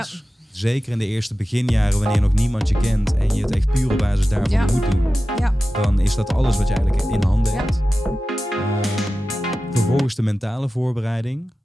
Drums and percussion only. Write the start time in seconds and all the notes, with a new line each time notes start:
1.69 kick
1.92 open hi-hat
2.15 kick
2.38 open hi-hat
2.61 kick
2.84 open hi-hat
3.07 kick
3.30 open hi-hat
3.53 kick
3.76 open hi-hat
3.99 kick
4.22 open hi-hat
4.46 kick
4.69 open hi-hat
4.92 kick
5.15 open hi-hat
5.38 kick
5.61 open hi-hat
5.84 kick
6.07 open hi-hat
6.30 kick
6.53 open hi-hat
6.76 kick
6.99 open hi-hat
7.22 kick
7.46 open hi-hat
7.69 kick
7.92 open hi-hat
8.38 open hi-hat
8.84 snare, open hi-hat
8.98 snare
9.07 kick
9.30 open hi-hat
9.53 kick
9.76 open hi-hat
9.99 kick